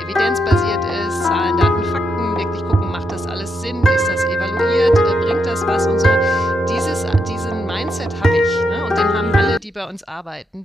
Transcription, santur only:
0, 0, Header, 1, 2, 480
1, 0, Start_track
1, 0, Tempo, 735294
1, 1065, Time_signature, 6, 3, 24, 8
1, 6251, End_track
2, 0, Start_track
2, 0, Title_t, "Santur"
2, 0, Program_c, 0, 15
2, 0, Note_on_c, 0, 68, 109
2, 0, Note_on_c, 0, 72, 55
2, 100, Note_on_c, 0, 67, 84
2, 139, Note_off_c, 0, 68, 0
2, 331, Note_on_c, 0, 65, 83
2, 739, Note_off_c, 0, 72, 0
2, 783, Note_off_c, 0, 65, 0
2, 785, Note_on_c, 0, 65, 51
2, 811, Note_on_c, 0, 64, 64
2, 850, Note_off_c, 0, 65, 0
2, 1051, Note_on_c, 0, 68, 89
2, 1090, Note_off_c, 0, 67, 0
2, 2517, Note_on_c, 0, 72, 104
2, 2997, Note_on_c, 0, 70, 78
2, 3033, Note_off_c, 0, 68, 0
2, 3092, Note_off_c, 0, 64, 0
2, 3182, Note_off_c, 0, 70, 0
2, 3184, Note_on_c, 0, 70, 58
2, 3236, Note_on_c, 0, 68, 89
2, 3662, Note_off_c, 0, 68, 0
2, 3664, Note_on_c, 0, 68, 52
2, 3704, Note_on_c, 0, 67, 60
2, 3743, Note_off_c, 0, 68, 0
2, 3942, Note_off_c, 0, 72, 0
2, 3945, Note_on_c, 0, 72, 98
2, 5032, Note_off_c, 0, 70, 0
2, 5382, Note_on_c, 0, 70, 106
2, 5667, Note_off_c, 0, 72, 0
2, 5750, Note_off_c, 0, 67, 0
2, 5812, Note_on_c, 0, 67, 67
2, 5860, Note_on_c, 0, 68, 85
2, 5899, Note_off_c, 0, 67, 0
2, 6094, Note_on_c, 0, 67, 90
2, 6133, Note_off_c, 0, 68, 0
2, 6251, Note_off_c, 0, 67, 0
2, 6251, Note_off_c, 0, 70, 0
2, 6251, End_track
0, 0, End_of_file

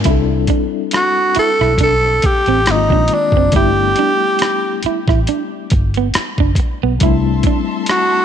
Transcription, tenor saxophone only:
0, 0, Header, 1, 2, 480
1, 0, Start_track
1, 0, Tempo, 869565
1, 29, Time_signature, 4, 2, 24, 8
1, 4550, End_track
2, 0, Start_track
2, 0, Title_t, "Tenor saxophone"
2, 0, Program_c, 0, 66
2, 529, Note_on_c, 0, 66, 79
2, 743, Note_off_c, 0, 66, 0
2, 768, Note_on_c, 0, 69, 93
2, 982, Note_off_c, 0, 69, 0
2, 1009, Note_on_c, 0, 69, 93
2, 1248, Note_on_c, 0, 67, 86
2, 1256, Note_off_c, 0, 69, 0
2, 1494, Note_on_c, 0, 63, 80
2, 1502, Note_off_c, 0, 67, 0
2, 1733, Note_on_c, 0, 62, 86
2, 1741, Note_off_c, 0, 63, 0
2, 1961, Note_off_c, 0, 62, 0
2, 1964, Note_on_c, 0, 67, 82
2, 2654, Note_off_c, 0, 67, 0
2, 4363, Note_on_c, 0, 66, 88
2, 4550, Note_off_c, 0, 66, 0
2, 4550, End_track
0, 0, End_of_file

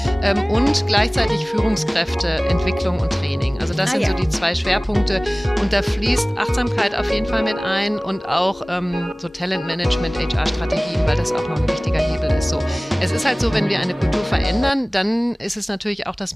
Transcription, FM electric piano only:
0, 0, Header, 1, 2, 480
1, 0, Start_track
1, 0, Key_signature, -6, "minor"
1, 0, Tempo, 612245
1, 41, Time_signature, 4, 2, 24, 8
1, 11523, End_track
2, 0, Start_track
2, 0, Title_t, "FM electric piano"
2, 0, Program_c, 0, 5
2, 0, Control_c, 0, 64, 127
2, 35, Note_on_c, 0, 61, 67
2, 42, Note_on_c, 0, 77, 63
2, 47, Note_on_c, 0, 66, 62
2, 51, Control_c, 0, 64, 0
2, 55, Note_on_c, 0, 68, 75
2, 202, Control_c, 0, 64, 127
2, 1927, Note_off_c, 0, 61, 0
2, 1930, Note_off_c, 0, 77, 0
2, 1932, Note_off_c, 0, 66, 0
2, 1936, Note_off_c, 0, 68, 0
2, 1954, Note_on_c, 0, 61, 67
2, 1961, Note_on_c, 0, 65, 57
2, 1966, Note_on_c, 0, 66, 61
2, 1974, Note_on_c, 0, 68, 75
2, 3846, Note_off_c, 0, 61, 0
2, 3850, Note_off_c, 0, 65, 0
2, 3852, Note_off_c, 0, 66, 0
2, 3856, Note_off_c, 0, 68, 0
2, 3874, Note_on_c, 0, 59, 70
2, 3879, Note_on_c, 0, 63, 58
2, 3885, Note_on_c, 0, 66, 59
2, 3890, Control_c, 0, 64, 0
2, 3892, Note_on_c, 0, 70, 69
2, 4013, Control_c, 0, 64, 127
2, 5526, Note_off_c, 0, 59, 0
2, 5529, Note_off_c, 0, 63, 0
2, 5532, Note_off_c, 0, 66, 0
2, 5535, Note_off_c, 0, 70, 0
2, 5557, Note_on_c, 0, 59, 51
2, 5557, Note_on_c, 0, 63, 48
2, 5561, Note_on_c, 0, 66, 47
2, 5567, Note_on_c, 0, 70, 57
2, 5789, Note_on_c, 0, 61, 68
2, 5797, Note_on_c, 0, 65, 62
2, 5799, Note_off_c, 0, 59, 0
2, 5799, Note_off_c, 0, 63, 0
2, 5801, Note_off_c, 0, 66, 0
2, 5801, Note_off_c, 0, 70, 0
2, 5804, Note_on_c, 0, 68, 62
2, 5810, Note_on_c, 0, 70, 74
2, 5812, Control_c, 0, 64, 0
2, 5926, Control_c, 0, 64, 127
2, 7683, Note_off_c, 0, 61, 0
2, 7687, Note_off_c, 0, 65, 0
2, 7691, Note_off_c, 0, 68, 0
2, 7694, Note_off_c, 0, 70, 0
2, 7710, Note_on_c, 0, 59, 72
2, 7717, Note_on_c, 0, 63, 72
2, 7722, Note_on_c, 0, 66, 72
2, 7729, Note_on_c, 0, 71, 83
2, 7731, Control_c, 0, 64, 0
2, 7849, Control_c, 0, 64, 127
2, 9127, Note_off_c, 0, 59, 0
2, 9130, Note_off_c, 0, 63, 0
2, 9133, Note_off_c, 0, 66, 0
2, 9136, Note_off_c, 0, 71, 0
2, 9158, Note_on_c, 0, 59, 52
2, 9160, Note_on_c, 0, 63, 49
2, 9162, Note_on_c, 0, 66, 48
2, 9166, Note_on_c, 0, 70, 61
2, 9628, Note_on_c, 0, 61, 66
2, 9632, Note_off_c, 0, 66, 0
2, 9635, Note_on_c, 0, 65, 59
2, 9637, Note_off_c, 0, 70, 0
2, 9639, Note_off_c, 0, 59, 0
2, 9641, Note_off_c, 0, 63, 0
2, 9641, Note_on_c, 0, 66, 60
2, 9646, Note_on_c, 0, 70, 72
2, 9652, Control_c, 0, 64, 0
2, 9787, Control_c, 0, 64, 127
2, 11055, Note_off_c, 0, 70, 0
2, 11080, Note_on_c, 0, 75, 70
2, 11085, Note_on_c, 0, 70, 60
2, 11308, Note_off_c, 0, 75, 0
2, 11311, Note_off_c, 0, 70, 0
2, 11317, Note_on_c, 0, 78, 80
2, 11321, Note_on_c, 0, 73, 62
2, 11457, Note_off_c, 0, 78, 0
2, 11460, Note_off_c, 0, 73, 0
2, 11463, Note_on_c, 0, 75, 67
2, 11466, Note_on_c, 0, 70, 60
2, 11523, Note_off_c, 0, 61, 0
2, 11523, Note_off_c, 0, 65, 0
2, 11523, Note_off_c, 0, 66, 0
2, 11523, Note_off_c, 0, 70, 0
2, 11523, Note_off_c, 0, 75, 0
2, 11523, End_track
0, 0, End_of_file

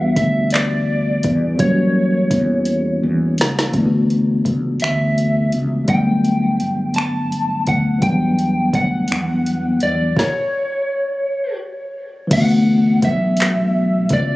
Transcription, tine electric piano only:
0, 0, Header, 1, 2, 480
1, 0, Start_track
1, 0, Key_signature, 2, "major"
1, 0, Tempo, 714286
1, 1074, Time_signature, 6, 3, 24, 8
1, 9648, End_track
2, 0, Start_track
2, 0, Title_t, "Tine electric piano"
2, 0, Program_c, 0, 4
2, 0, Control_c, 0, 64, 127
2, 0, Note_on_c, 0, 52, 64
2, 0, Note_on_c, 0, 55, 62
2, 0, Note_on_c, 0, 59, 62
2, 0, Note_on_c, 0, 62, 58
2, 0, Note_on_c, 0, 66, 73
2, 1034, Note_off_c, 0, 52, 0
2, 1043, Note_off_c, 0, 55, 0
2, 1044, Note_on_c, 0, 52, 69
2, 1049, Note_off_c, 0, 59, 0
2, 1056, Note_off_c, 0, 62, 0
2, 1060, Note_on_c, 0, 55, 64
2, 1064, Note_off_c, 0, 66, 0
2, 1073, Note_on_c, 0, 58, 59
2, 1084, Control_c, 0, 64, 0
2, 1090, Note_on_c, 0, 61, 59
2, 1105, Note_on_c, 0, 66, 72
2, 1179, Control_c, 0, 64, 127
2, 2472, Note_off_c, 0, 52, 0
2, 2480, Note_off_c, 0, 55, 0
2, 2486, Note_off_c, 0, 58, 0
2, 2492, Note_on_c, 0, 52, 64
2, 2495, Note_off_c, 0, 61, 0
2, 2502, Note_off_c, 0, 66, 0
2, 2506, Note_on_c, 0, 57, 64
2, 2519, Note_on_c, 0, 59, 66
2, 2523, Control_c, 0, 64, 0
2, 2534, Note_on_c, 0, 62, 61
2, 2549, Note_on_c, 0, 64, 58
2, 2575, Note_off_c, 0, 64, 0
2, 2594, Note_on_c, 0, 66, 77
2, 2624, Control_c, 0, 64, 127
2, 3916, Note_off_c, 0, 52, 0
2, 3923, Note_off_c, 0, 57, 0
2, 3929, Note_off_c, 0, 59, 0
2, 3929, Note_on_c, 0, 55, 57
2, 3937, Note_off_c, 0, 62, 0
2, 3941, Note_on_c, 0, 57, 55
2, 3956, Note_on_c, 0, 59, 54
2, 3962, Control_c, 0, 64, 0
2, 3967, Note_off_c, 0, 66, 0
2, 3973, Note_on_c, 0, 62, 55
2, 3986, Note_on_c, 0, 54, 65
2, 4081, Control_c, 0, 64, 127
2, 5354, Note_off_c, 0, 55, 0
2, 5361, Note_off_c, 0, 57, 0
2, 5366, Note_on_c, 0, 52, 64
2, 5368, Note_off_c, 0, 59, 0
2, 5377, Note_off_c, 0, 62, 0
2, 5382, Note_on_c, 0, 55, 52
2, 5383, Note_off_c, 0, 54, 0
2, 5397, Note_on_c, 0, 59, 56
2, 5401, Control_c, 0, 64, 0
2, 5411, Note_on_c, 0, 62, 53
2, 5426, Note_on_c, 0, 54, 67
2, 5529, Control_c, 0, 64, 127
2, 6793, Note_off_c, 0, 52, 0
2, 6801, Note_off_c, 0, 55, 0
2, 6809, Note_off_c, 0, 59, 0
2, 6816, Note_off_c, 0, 62, 0
2, 6823, Note_off_c, 0, 54, 0
2, 6843, Control_c, 0, 64, 0
2, 8248, Note_on_c, 0, 52, 71
2, 8263, Note_on_c, 0, 57, 62
2, 8278, Note_on_c, 0, 59, 58
2, 8293, Note_on_c, 0, 62, 59
2, 8309, Note_on_c, 0, 66, 68
2, 8408, Control_c, 0, 64, 127
2, 9648, Note_off_c, 0, 52, 0
2, 9648, Note_off_c, 0, 57, 0
2, 9648, Note_off_c, 0, 59, 0
2, 9648, Note_off_c, 0, 62, 0
2, 9648, Note_off_c, 0, 66, 0
2, 9648, End_track
0, 0, End_of_file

